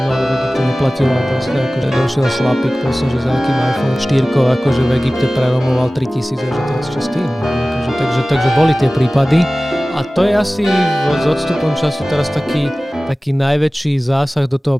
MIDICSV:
0, 0, Header, 1, 3, 480
1, 0, Start_track
1, 0, Tempo, 458015
1, 90, Time_signature, 4, 2, 24, 8
1, 13751, End_track
2, 0, Start_track
2, 0, Title_t, "Saxophone section"
2, 0, Program_c, 0, 65
2, 101, Note_on_c, 0, 62, 104
2, 101, Note_on_c, 0, 71, 99
2, 102, Note_on_c, 0, 67, 89
2, 104, Note_on_c, 0, 76, 111
2, 564, Note_off_c, 0, 67, 0
2, 575, Note_on_c, 0, 64, 90
2, 576, Note_off_c, 0, 62, 0
2, 576, Note_off_c, 0, 71, 0
2, 577, Note_on_c, 0, 59, 95
2, 577, Note_on_c, 0, 67, 102
2, 578, Note_off_c, 0, 76, 0
2, 578, Note_on_c, 0, 74, 110
2, 1019, Note_off_c, 0, 64, 0
2, 1020, Note_off_c, 0, 67, 0
2, 1021, Note_off_c, 0, 59, 0
2, 1021, Note_off_c, 0, 74, 0
2, 1045, Note_on_c, 0, 72, 102
2, 1048, Note_on_c, 0, 55, 80
2, 1048, Note_on_c, 0, 64, 91
2, 1053, Note_on_c, 0, 62, 91
2, 1504, Note_off_c, 0, 55, 0
2, 1508, Note_off_c, 0, 62, 0
2, 1509, Note_off_c, 0, 64, 0
2, 1510, Note_off_c, 0, 72, 0
2, 1517, Note_on_c, 0, 55, 88
2, 1521, Note_on_c, 0, 62, 83
2, 1521, Note_on_c, 0, 64, 86
2, 1523, Note_on_c, 0, 72, 99
2, 1970, Note_off_c, 0, 55, 0
2, 1972, Note_off_c, 0, 62, 0
2, 1973, Note_off_c, 0, 64, 0
2, 1973, Note_off_c, 0, 72, 0
2, 1999, Note_on_c, 0, 56, 93
2, 2001, Note_on_c, 0, 60, 83
2, 2003, Note_on_c, 0, 65, 87
2, 2003, Note_on_c, 0, 73, 95
2, 2148, Note_off_c, 0, 56, 0
2, 2150, Note_off_c, 0, 60, 0
2, 2151, Note_off_c, 0, 65, 0
2, 2151, Note_off_c, 0, 73, 0
2, 2332, Note_on_c, 0, 61, 97
2, 2333, Note_on_c, 0, 56, 91
2, 2333, Note_on_c, 0, 65, 85
2, 2334, Note_on_c, 0, 70, 105
2, 2781, Note_off_c, 0, 56, 0
2, 2781, Note_off_c, 0, 61, 0
2, 2781, Note_off_c, 0, 65, 0
2, 2782, Note_off_c, 0, 70, 0
2, 2807, Note_on_c, 0, 65, 92
2, 2807, Note_on_c, 0, 72, 99
2, 2809, Note_on_c, 0, 61, 90
2, 2815, Note_on_c, 0, 56, 93
2, 2959, Note_off_c, 0, 61, 0
2, 2968, Note_off_c, 0, 65, 0
2, 2968, Note_off_c, 0, 72, 0
2, 2971, Note_off_c, 0, 56, 0
2, 2972, Note_on_c, 0, 61, 79
2, 2973, Note_on_c, 0, 58, 78
2, 2977, Note_on_c, 0, 69, 108
2, 2978, Note_on_c, 0, 53, 83
2, 3286, Note_off_c, 0, 61, 0
2, 3291, Note_on_c, 0, 70, 87
2, 3292, Note_on_c, 0, 64, 77
2, 3295, Note_on_c, 0, 55, 80
2, 3297, Note_off_c, 0, 58, 0
2, 3298, Note_on_c, 0, 61, 77
2, 3300, Note_off_c, 0, 53, 0
2, 3300, Note_off_c, 0, 69, 0
2, 3432, Note_off_c, 0, 70, 0
2, 3433, Note_off_c, 0, 64, 0
2, 3444, Note_on_c, 0, 79, 108
2, 3445, Note_on_c, 0, 64, 103
2, 3445, Note_on_c, 0, 70, 95
2, 3446, Note_on_c, 0, 73, 92
2, 3451, Note_off_c, 0, 55, 0
2, 3453, Note_off_c, 0, 61, 0
2, 3921, Note_off_c, 0, 70, 0
2, 3928, Note_off_c, 0, 79, 0
2, 3929, Note_off_c, 0, 64, 0
2, 3929, Note_off_c, 0, 73, 0
2, 3934, Note_on_c, 0, 70, 92
2, 3938, Note_on_c, 0, 75, 107
2, 3939, Note_on_c, 0, 60, 87
2, 3939, Note_on_c, 0, 65, 95
2, 4408, Note_off_c, 0, 65, 0
2, 4411, Note_off_c, 0, 60, 0
2, 4413, Note_off_c, 0, 70, 0
2, 4416, Note_off_c, 0, 75, 0
2, 4420, Note_on_c, 0, 65, 88
2, 4423, Note_on_c, 0, 60, 89
2, 4423, Note_on_c, 0, 74, 100
2, 4424, Note_on_c, 0, 70, 99
2, 4884, Note_off_c, 0, 65, 0
2, 4893, Note_on_c, 0, 58, 91
2, 4896, Note_on_c, 0, 63, 92
2, 4897, Note_on_c, 0, 65, 88
2, 4898, Note_off_c, 0, 60, 0
2, 4898, Note_off_c, 0, 70, 0
2, 4898, Note_off_c, 0, 74, 0
2, 4898, Note_on_c, 0, 72, 94
2, 5372, Note_off_c, 0, 65, 0
2, 5373, Note_off_c, 0, 58, 0
2, 5375, Note_off_c, 0, 63, 0
2, 5376, Note_off_c, 0, 72, 0
2, 5385, Note_on_c, 0, 65, 84
2, 5387, Note_on_c, 0, 72, 107
2, 5389, Note_on_c, 0, 58, 88
2, 5390, Note_on_c, 0, 63, 80
2, 5826, Note_off_c, 0, 65, 0
2, 5827, Note_off_c, 0, 72, 0
2, 5828, Note_off_c, 0, 58, 0
2, 5828, Note_off_c, 0, 63, 0
2, 5859, Note_on_c, 0, 58, 81
2, 5859, Note_on_c, 0, 63, 88
2, 5859, Note_on_c, 0, 67, 71
2, 5861, Note_on_c, 0, 74, 82
2, 6158, Note_off_c, 0, 58, 0
2, 6158, Note_off_c, 0, 63, 0
2, 6158, Note_off_c, 0, 67, 0
2, 6159, Note_off_c, 0, 74, 0
2, 6675, Note_on_c, 0, 56, 85
2, 6675, Note_on_c, 0, 63, 87
2, 6677, Note_on_c, 0, 65, 76
2, 6677, Note_on_c, 0, 72, 92
2, 6811, Note_off_c, 0, 56, 0
2, 6811, Note_off_c, 0, 63, 0
2, 6812, Note_off_c, 0, 65, 0
2, 6812, Note_off_c, 0, 72, 0
2, 6826, Note_on_c, 0, 53, 81
2, 6827, Note_on_c, 0, 59, 81
2, 6828, Note_on_c, 0, 62, 77
2, 6830, Note_on_c, 0, 68, 88
2, 7140, Note_off_c, 0, 62, 0
2, 7144, Note_off_c, 0, 53, 0
2, 7144, Note_off_c, 0, 59, 0
2, 7146, Note_off_c, 0, 68, 0
2, 7148, Note_on_c, 0, 70, 74
2, 7149, Note_on_c, 0, 65, 72
2, 7151, Note_on_c, 0, 56, 68
2, 7153, Note_on_c, 0, 62, 70
2, 7295, Note_off_c, 0, 65, 0
2, 7298, Note_off_c, 0, 70, 0
2, 7299, Note_off_c, 0, 56, 0
2, 7300, Note_off_c, 0, 62, 0
2, 7302, Note_on_c, 0, 59, 78
2, 7304, Note_on_c, 0, 68, 84
2, 7305, Note_on_c, 0, 74, 93
2, 7308, Note_on_c, 0, 65, 82
2, 7744, Note_off_c, 0, 59, 0
2, 7745, Note_off_c, 0, 68, 0
2, 7745, Note_off_c, 0, 74, 0
2, 7747, Note_off_c, 0, 65, 0
2, 7786, Note_on_c, 0, 75, 113
2, 7787, Note_on_c, 0, 58, 95
2, 7787, Note_on_c, 0, 67, 95
2, 7789, Note_on_c, 0, 65, 87
2, 8226, Note_off_c, 0, 58, 0
2, 8226, Note_off_c, 0, 67, 0
2, 8226, Note_off_c, 0, 75, 0
2, 8227, Note_off_c, 0, 65, 0
2, 8259, Note_on_c, 0, 67, 88
2, 8260, Note_on_c, 0, 62, 97
2, 8260, Note_on_c, 0, 77, 110
2, 8261, Note_on_c, 0, 70, 102
2, 8725, Note_off_c, 0, 70, 0
2, 8735, Note_off_c, 0, 67, 0
2, 8736, Note_off_c, 0, 62, 0
2, 8736, Note_off_c, 0, 77, 0
2, 8737, Note_on_c, 0, 70, 101
2, 8738, Note_on_c, 0, 74, 91
2, 8741, Note_on_c, 0, 65, 108
2, 8745, Note_on_c, 0, 79, 125
2, 9181, Note_off_c, 0, 70, 0
2, 9181, Note_off_c, 0, 74, 0
2, 9183, Note_off_c, 0, 65, 0
2, 9185, Note_off_c, 0, 79, 0
2, 9222, Note_on_c, 0, 58, 95
2, 9225, Note_on_c, 0, 65, 88
2, 9226, Note_on_c, 0, 75, 104
2, 9230, Note_on_c, 0, 67, 89
2, 9697, Note_off_c, 0, 58, 0
2, 9698, Note_off_c, 0, 65, 0
2, 9698, Note_off_c, 0, 75, 0
2, 9699, Note_on_c, 0, 77, 105
2, 9700, Note_off_c, 0, 67, 0
2, 9701, Note_on_c, 0, 60, 95
2, 9702, Note_on_c, 0, 69, 86
2, 9702, Note_on_c, 0, 76, 95
2, 10656, Note_off_c, 0, 60, 0
2, 10656, Note_off_c, 0, 69, 0
2, 10921, Note_off_c, 0, 77, 0
2, 10923, Note_off_c, 0, 76, 0
2, 11155, Note_on_c, 0, 65, 101
2, 11155, Note_on_c, 0, 74, 103
2, 11156, Note_on_c, 0, 71, 107
2, 11158, Note_on_c, 0, 79, 115
2, 11590, Note_off_c, 0, 65, 0
2, 11590, Note_off_c, 0, 74, 0
2, 11591, Note_off_c, 0, 71, 0
2, 11592, Note_off_c, 0, 79, 0
2, 11626, Note_on_c, 0, 76, 115
2, 11627, Note_on_c, 0, 62, 94
2, 11629, Note_on_c, 0, 67, 94
2, 11631, Note_on_c, 0, 71, 105
2, 12092, Note_off_c, 0, 67, 0
2, 12098, Note_off_c, 0, 76, 0
2, 12099, Note_off_c, 0, 62, 0
2, 12101, Note_off_c, 0, 71, 0
2, 12105, Note_on_c, 0, 67, 93
2, 12108, Note_on_c, 0, 59, 96
2, 12108, Note_on_c, 0, 64, 101
2, 12110, Note_on_c, 0, 74, 104
2, 12578, Note_off_c, 0, 67, 0
2, 12579, Note_off_c, 0, 59, 0
2, 12579, Note_off_c, 0, 64, 0
2, 12580, Note_off_c, 0, 74, 0
2, 12595, Note_on_c, 0, 64, 80
2, 12598, Note_on_c, 0, 72, 100
2, 12599, Note_on_c, 0, 55, 89
2, 12602, Note_on_c, 0, 62, 86
2, 13030, Note_off_c, 0, 64, 0
2, 13031, Note_off_c, 0, 72, 0
2, 13032, Note_off_c, 0, 55, 0
2, 13034, Note_off_c, 0, 62, 0
2, 13086, Note_on_c, 0, 64, 77
2, 13086, Note_on_c, 0, 72, 92
2, 13087, Note_on_c, 0, 55, 83
2, 13087, Note_on_c, 0, 62, 84
2, 13150, Note_off_c, 0, 64, 0
2, 13150, Note_off_c, 0, 72, 0
2, 13151, Note_off_c, 0, 55, 0
2, 13151, Note_off_c, 0, 62, 0
2, 13232, Note_on_c, 0, 64, 74
2, 13235, Note_on_c, 0, 55, 71
2, 13235, Note_on_c, 0, 62, 72
2, 13235, Note_on_c, 0, 71, 91
2, 13371, Note_off_c, 0, 64, 0
2, 13372, Note_off_c, 0, 55, 0
2, 13372, Note_off_c, 0, 62, 0
2, 13372, Note_off_c, 0, 71, 0
2, 13392, Note_on_c, 0, 62, 73
2, 13392, Note_on_c, 0, 72, 83
2, 13393, Note_on_c, 0, 55, 78
2, 13394, Note_on_c, 0, 64, 77
2, 13537, Note_off_c, 0, 64, 0
2, 13541, Note_off_c, 0, 62, 0
2, 13541, Note_off_c, 0, 72, 0
2, 13542, Note_off_c, 0, 55, 0
2, 13550, Note_on_c, 0, 64, 85
2, 13554, Note_on_c, 0, 58, 76
2, 13555, Note_on_c, 0, 74, 87
2, 13558, Note_on_c, 0, 67, 81
2, 13751, Note_off_c, 0, 58, 0
2, 13751, Note_off_c, 0, 64, 0
2, 13751, Note_off_c, 0, 67, 0
2, 13751, Note_off_c, 0, 74, 0
2, 13751, End_track
3, 0, Start_track
3, 0, Title_t, "Grand piano"
3, 0, Program_c, 1, 0
3, 97, Note_on_c, 1, 36, 72
3, 511, Note_off_c, 1, 36, 0
3, 564, Note_on_c, 1, 52, 54
3, 566, Note_on_c, 1, 59, 47
3, 568, Note_on_c, 1, 62, 56
3, 570, Note_on_c, 1, 60, 47
3, 908, Note_off_c, 1, 52, 0
3, 909, Note_off_c, 1, 59, 0
3, 910, Note_off_c, 1, 62, 0
3, 911, Note_off_c, 1, 60, 0
3, 1055, Note_on_c, 1, 31, 78
3, 1058, Note_on_c, 1, 47, 78
3, 1471, Note_off_c, 1, 31, 0
3, 1472, Note_off_c, 1, 47, 0
3, 1536, Note_on_c, 1, 52, 46
3, 1544, Note_on_c, 1, 59, 46
3, 1545, Note_on_c, 1, 60, 47
3, 1549, Note_on_c, 1, 62, 50
3, 1874, Note_off_c, 1, 52, 0
3, 1878, Note_off_c, 1, 59, 0
3, 1878, Note_off_c, 1, 60, 0
3, 1881, Note_off_c, 1, 62, 0
3, 2021, Note_on_c, 1, 34, 71
3, 2435, Note_off_c, 1, 34, 0
3, 2497, Note_on_c, 1, 56, 50
3, 2505, Note_on_c, 1, 58, 48
3, 2507, Note_on_c, 1, 60, 49
3, 2511, Note_on_c, 1, 61, 58
3, 2835, Note_off_c, 1, 56, 0
3, 2839, Note_off_c, 1, 58, 0
3, 2840, Note_off_c, 1, 60, 0
3, 2842, Note_off_c, 1, 61, 0
3, 2989, Note_on_c, 1, 39, 75
3, 3399, Note_off_c, 1, 39, 0
3, 3452, Note_on_c, 1, 52, 50
3, 3458, Note_on_c, 1, 55, 47
3, 3460, Note_on_c, 1, 61, 46
3, 3464, Note_on_c, 1, 63, 48
3, 3793, Note_off_c, 1, 52, 0
3, 3795, Note_off_c, 1, 55, 0
3, 3796, Note_off_c, 1, 61, 0
3, 3799, Note_off_c, 1, 63, 0
3, 3940, Note_on_c, 1, 44, 77
3, 4354, Note_off_c, 1, 44, 0
3, 4407, Note_on_c, 1, 58, 49
3, 4408, Note_on_c, 1, 56, 48
3, 4411, Note_on_c, 1, 60, 49
3, 4412, Note_on_c, 1, 65, 56
3, 4750, Note_off_c, 1, 58, 0
3, 4751, Note_off_c, 1, 56, 0
3, 4752, Note_off_c, 1, 60, 0
3, 4752, Note_off_c, 1, 65, 0
3, 4891, Note_on_c, 1, 39, 77
3, 5309, Note_off_c, 1, 39, 0
3, 5364, Note_on_c, 1, 56, 47
3, 5365, Note_on_c, 1, 58, 45
3, 5369, Note_on_c, 1, 60, 44
3, 5374, Note_on_c, 1, 65, 57
3, 5709, Note_off_c, 1, 56, 0
3, 5709, Note_off_c, 1, 58, 0
3, 5711, Note_off_c, 1, 60, 0
3, 5714, Note_off_c, 1, 65, 0
3, 5853, Note_on_c, 1, 41, 77
3, 6270, Note_off_c, 1, 41, 0
3, 6335, Note_on_c, 1, 56, 49
3, 6338, Note_on_c, 1, 63, 44
3, 6342, Note_on_c, 1, 65, 51
3, 6674, Note_off_c, 1, 56, 0
3, 6675, Note_off_c, 1, 63, 0
3, 6677, Note_off_c, 1, 65, 0
3, 6821, Note_on_c, 1, 34, 78
3, 6821, Note_on_c, 1, 50, 74
3, 7234, Note_off_c, 1, 34, 0
3, 7234, Note_off_c, 1, 50, 0
3, 7289, Note_on_c, 1, 56, 44
3, 7290, Note_on_c, 1, 58, 44
3, 7294, Note_on_c, 1, 59, 45
3, 7295, Note_on_c, 1, 62, 51
3, 7631, Note_off_c, 1, 56, 0
3, 7631, Note_off_c, 1, 58, 0
3, 7633, Note_off_c, 1, 59, 0
3, 7634, Note_off_c, 1, 62, 0
3, 7768, Note_on_c, 1, 39, 77
3, 8187, Note_off_c, 1, 39, 0
3, 8251, Note_on_c, 1, 57, 48
3, 8252, Note_on_c, 1, 55, 48
3, 8255, Note_on_c, 1, 62, 47
3, 8257, Note_on_c, 1, 63, 47
3, 8259, Note_on_c, 1, 65, 57
3, 8591, Note_off_c, 1, 57, 0
3, 8592, Note_off_c, 1, 55, 0
3, 8594, Note_off_c, 1, 62, 0
3, 8594, Note_off_c, 1, 63, 0
3, 8595, Note_off_c, 1, 65, 0
3, 8736, Note_on_c, 1, 34, 81
3, 9151, Note_off_c, 1, 34, 0
3, 9206, Note_on_c, 1, 55, 45
3, 9208, Note_on_c, 1, 57, 42
3, 9210, Note_on_c, 1, 62, 45
3, 9211, Note_on_c, 1, 65, 57
3, 9212, Note_on_c, 1, 63, 42
3, 9549, Note_off_c, 1, 55, 0
3, 9549, Note_off_c, 1, 57, 0
3, 9551, Note_off_c, 1, 62, 0
3, 9551, Note_off_c, 1, 65, 0
3, 9552, Note_off_c, 1, 63, 0
3, 9691, Note_on_c, 1, 38, 78
3, 10109, Note_off_c, 1, 38, 0
3, 10176, Note_on_c, 1, 53, 49
3, 10179, Note_on_c, 1, 62, 53
3, 10181, Note_on_c, 1, 60, 42
3, 10186, Note_on_c, 1, 64, 57
3, 10514, Note_off_c, 1, 53, 0
3, 10515, Note_off_c, 1, 62, 0
3, 10516, Note_off_c, 1, 60, 0
3, 10519, Note_off_c, 1, 64, 0
3, 10648, Note_on_c, 1, 59, 68
3, 10652, Note_on_c, 1, 43, 73
3, 11067, Note_off_c, 1, 59, 0
3, 11069, Note_off_c, 1, 43, 0
3, 11136, Note_on_c, 1, 56, 49
3, 11139, Note_on_c, 1, 65, 51
3, 11140, Note_on_c, 1, 59, 44
3, 11144, Note_on_c, 1, 67, 53
3, 11474, Note_off_c, 1, 56, 0
3, 11475, Note_off_c, 1, 65, 0
3, 11476, Note_off_c, 1, 59, 0
3, 11477, Note_off_c, 1, 67, 0
3, 11608, Note_on_c, 1, 52, 77
3, 11610, Note_on_c, 1, 36, 78
3, 12026, Note_off_c, 1, 52, 0
3, 12028, Note_off_c, 1, 36, 0
3, 12082, Note_on_c, 1, 59, 55
3, 12085, Note_on_c, 1, 60, 47
3, 12089, Note_on_c, 1, 64, 59
3, 12091, Note_on_c, 1, 62, 47
3, 12427, Note_off_c, 1, 59, 0
3, 12428, Note_off_c, 1, 60, 0
3, 12430, Note_off_c, 1, 64, 0
3, 12431, Note_off_c, 1, 62, 0
3, 12580, Note_on_c, 1, 31, 73
3, 12993, Note_off_c, 1, 31, 0
3, 13056, Note_on_c, 1, 59, 44
3, 13060, Note_on_c, 1, 60, 47
3, 13066, Note_on_c, 1, 62, 46
3, 13066, Note_on_c, 1, 64, 49
3, 13394, Note_off_c, 1, 59, 0
3, 13396, Note_off_c, 1, 60, 0
3, 13398, Note_off_c, 1, 62, 0
3, 13398, Note_off_c, 1, 64, 0
3, 13540, Note_on_c, 1, 40, 75
3, 13751, Note_off_c, 1, 40, 0
3, 13751, End_track
0, 0, End_of_file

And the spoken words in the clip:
no ale v Egypte neplatila presne ako, že došiel chlapík presne, že s nejakým iPhone 4 akože v Egypte preromoval 3 tisíc a že teraz čo s tým? Akože, takže, takže boli tie prípady a to je asi v, s odstupom času teraz taký, taký najväčší zásah do toho